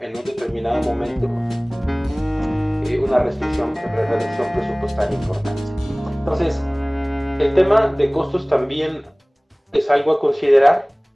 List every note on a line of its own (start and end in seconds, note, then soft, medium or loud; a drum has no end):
0.14 snare medium
0.25 snare medium
0.37 snare medium
0.48 0.99 C#2 medium
0.48 brush sweep soft
0.48 kick soft
0.73 0.87 D#3 medium
0.82 1.05 C#3 medium
0.82 snare soft
0.82 hi-hat pedal medium
1.04 1.21 C3 medium
1.04 muted upright bass stroke soft
1.04 snare soft
1.16 1.80 A#1 medium
1.16 1.73 A#2 medium
1.16 brush sweep soft
1.16 kick soft
1.50 snare soft
1.50 hi-hat pedal soft
1.70 2.15 F#3 soft
1.70 2.15 A#3 medium
1.70 2.15 C#4 soft
1.70 2.16 F4 medium
1.70 snare soft
1.83 2.15 D#2 medium
1.83 brush sweep soft
1.83 kick soft
1.87 2.05 C#3 loud
2.04 kick medium
2.04 ride medium
2.09 3.05 D#3 medium
2.17 2.49 G1 medium
2.17 hi-hat pedal soft
2.37 2.50 F#3 medium
2.37 2.50 A#3 medium
2.37 2.50 C4 soft
2.37 2.51 F4 medium
2.51 3.03 G#1 medium
2.51 brush sweep soft
2.51 kick soft
2.84 snare medium
2.84 hi-hat pedal medium
3.06 3.18 G#3 medium
3.06 3.18 A#3 medium
3.06 3.18 D#4 medium
3.06 3.18 F4 medium
3.06 muted upright bass stroke soft
3.06 snare soft
3.18 3.50 C#2 medium
3.18 brush sweep soft
3.18 kick soft
3.41 3.73 D#3 medium
3.52 3.85 D2 medium
3.52 snare medium
3.52 hi-hat pedal medium
3.74 5.53 F3 loud
3.74 snare soft
3.86 4.51 G#1 medium
3.86 brush sweep soft
3.86 kick soft
4.08 4.52 G#3 medium
4.08 4.52 A#3 medium
4.08 4.53 D#4 medium
4.08 4.53 F4 medium
4.19 snare medium
4.19 hi-hat pedal medium
4.32 snare soft
4.41 snare soft
4.54 5.06 C#2 medium
4.54 brush sweep soft
4.54 kick soft
4.88 hi-hat pedal medium
5.00 snare soft
5.09 5.21 C2 medium
5.09 5.22 G#3 medium
5.09 5.22 A#3 medium
5.09 5.22 D#4 soft
5.09 5.23 F4 medium
5.09 snare medium
5.21 5.87 G#1 medium
5.21 snare medium
5.33 snare medium
5.44 5.87 G#3 medium
5.44 5.89 A#3 medium
5.44 5.89 D#4 medium
5.44 5.89 G#4 medium
5.44 snare medium
5.56 snare medium
5.56 hi-hat pedal medium
5.77 kick medium
5.77 crash medium
5.85 9.03 C#3 medium
5.85 9.06 G#3 medium
5.90 9.04 C#2 medium
5.90 9.06 C#3 medium
5.90 9.09 A#3 soft
5.94 9.12 D#4 soft
5.94 9.15 F4 medium
6.25 9.39 G#4 soft
6.33 9.47 C5 soft
6.41 9.55 D#5 soft
6.50 9.64 G#5 soft
6.60 9.73 C6 soft
6.71 9.85 D#6 soft
6.83 9.96 G#6 soft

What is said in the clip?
en un determinado momento eh, una reducción, reducción presupuestaria importante. Entonces, el tema de costos también es algo a considerar